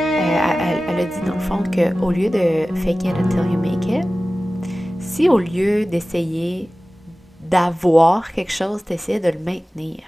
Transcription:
Already playing: D#2 A#3 D#4
0.19 B3
0.52 A#3
0.86 D#4
1.22 F#3
1.58 A#3
1.95 F#3
2.32 D#4
2.69 F#3
3.05 D#2
3.12 A#2
3.18 F#3
3.25 A#3
3.31 D#4
3.37 F#4

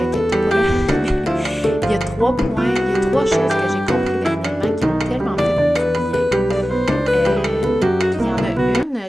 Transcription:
Already playing: E2 B3 F#4 B4
0.14 A4, high bongo, high conga
0.32 E2 G3 G4, high bongo, high conga, high timbale, claves
0.51 G4, high bongo, high conga, high timbale
0.70 B3 B4, high conga
0.88 D2 D4 F#4 D5, high bongo, low bongo, high conga, high timbale, claves
1.08 high bongo, high conga, high timbale
1.26 F3 E4 F4, high bongo, high conga, high timbale
1.45 D4, high bongo, high conga, high timbale, claves
1.64 A3 A4, high bongo, high conga
1.82 G1 F3 F4, high bongo, high conga, high timbale
2.01 high bongo, high conga, high timbale, claves
2.19 B1 B3 B4, high bongo, high conga
2.38 C2, high bongo, low bongo, high conga, high timbale
2.57 B3 F#4 B4, high conga
2.76 high bongo, high conga, high timbale, claves
2.94 G3 G4, high bongo, high conga, high timbale
3.13 A4, high bongo, high conga
3.32 G2 E3 E4, high bongo, high conga, high timbale, claves
3.49 G4, high bongo, high conga, high timbale
3.69 G3 G4, high conga
3.88 F#2 B3 F#4 B4, high bongo, low bongo, high conga, high timbale, claves
4.06 high bongo, high conga, high timbale
4.25 E3 E4, high bongo, high conga, high timbale
4.44 D4, high bongo, high conga, high timbale, claves
4.63 A3 A4, high bongo, high conga
4.82 B1 D#3 D#4, high bongo, high conga, high timbale
5.01 high bongo, high conga, high timbale, claves
5.19 D2 G3 G4, high bongo, high conga
5.37 E2 D5, high bongo, low bongo, high conga, high timbale
5.57 D4 D5, high conga
5.75 B4, high bongo, high conga, high timbale, claves
5.94 B3 B4, high bongo, high conga, high timbale
6.13 B4, high bongo, high conga
6.31 B1 G3 G4, high bongo, high conga, high timbale, claves
6.50 D5, high bongo, high conga, high timbale
6.63 B4
6.70 B3 B4 C5, high conga
6.88 C#2 D4 D5, high bongo, low bongo, high conga, high timbale, claves
7.06 B4, high bongo, high conga, high timbale
7.25 G3 G4, high bongo, high conga, high timbale
7.37 G#4
7.44 A4, high bongo, high conga, high timbale, claves
7.63 B3 B4, high bongo, high conga
7.81 F#2 F#3 F#4 G4, high bongo, high conga, high timbale
8.01 F#4, high bongo, high conga, high timbale, claves
8.14 D#4
8.19 C2 A#3 E4 A#4, high bongo, high conga
8.37 B1, high bongo, low bongo, high conga, high timbale, low timbale
8.56 B3 F#4 B4, high conga
8.75 high bongo, high conga, high timbale, claves

